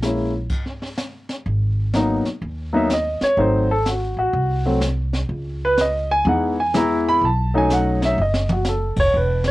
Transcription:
Already playing: A#1
0.02 G#3 A#3 C#4 E4, snare, hi-hat pedal
0.50 brush sweep, kick, crash
0.66 snare
0.82 snare
0.97 snare, hi-hat pedal
1.29 snare
1.46 G#1, brush sweep
1.93 F#3 A#3 B3 D#4, snare, hi-hat pedal
2.25 muted upright bass stroke, snare
2.42 D#2, brush sweep
2.73 F#3 A#3 B3 D#4 E5
2.90 snare, hi-hat pedal
2.94 D#5
3.21 C#5, muted upright bass stroke, snare
3.37 G#1 F#3 A3 C4 D#4 C5, brush sweep
3.71 A4
3.86 F#4, snare, hi-hat pedal
4.17 A1 F#4
4.33 C2, brush sweep
4.66 F#3 A3 C4 F#4
4.81 snare, hi-hat pedal
5.13 snare
5.29 C#2, brush sweep
5.65 B4
5.77 D#5, snare, hi-hat pedal
6.12 G#5
6.25 E2 E3 G#3 B3 D#4 F#5, brush sweep
6.60 G#5
6.74 E3 G#3 B3 E4 A#5, snare, hi-hat pedal
7.09 B5
7.21 B1 A5, brush sweep
7.54 F#3 A3 C#4 D#4 G#5
7.70 F#5, snare, hi-hat pedal
8.02 E5, snare
8.18 F#1 D#5
8.34 snare
8.49 F#4, mid tom
8.65 snare, hi-hat pedal
8.69 A4
8.96 F1 C#5, kick, crash
9.12 E1, brush sweep
9.17 B4
9.44 C#5, snare

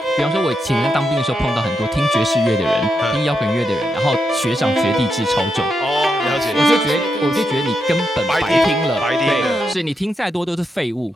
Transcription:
0.04 C5
0.19 E4
0.35 D5
0.51 B4
0.68 G#3
0.84 E4
1.00 E5
1.17 D5
1.31 G#3
1.48 D5
1.64 C5
1.82 E4
1.97 D5
2.14 E4
2.31 E5
2.46 C5
2.63 A3
2.82 E4
2.99 D5
3.15 C5
3.30 A3
3.48 C5
3.65 B4
3.81 E4
3.96 C5
4.13 E4
4.29 D5
4.43 B4
4.59 C4
4.76 E4
4.93 B4
5.10 A4
5.24 B4
5.39 A4
5.55 G4
5.71 F4
5.89 A4
6.03 G4
6.20 F4
6.37 E4
6.54 D4
6.72 A4
6.88 C5
7.03 B4
7.19 D4
7.35 B4
7.50 A4
7.65 B4
7.83 C5
7.98 A4
8.16 C5
8.33 A4
8.49 E4
8.65 G#4
8.83 E5
8.97 D5
9.11 E4
9.27 D5
9.44 C5
9.60 G#4

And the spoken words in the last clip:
比方说，我以前在当兵的时候碰到很多听爵士乐的人，听摇滚乐的人，然后学长学弟制超重。哦，了解。我就觉得，我就觉得你根本白听了，白听的，是你听再多都是废物。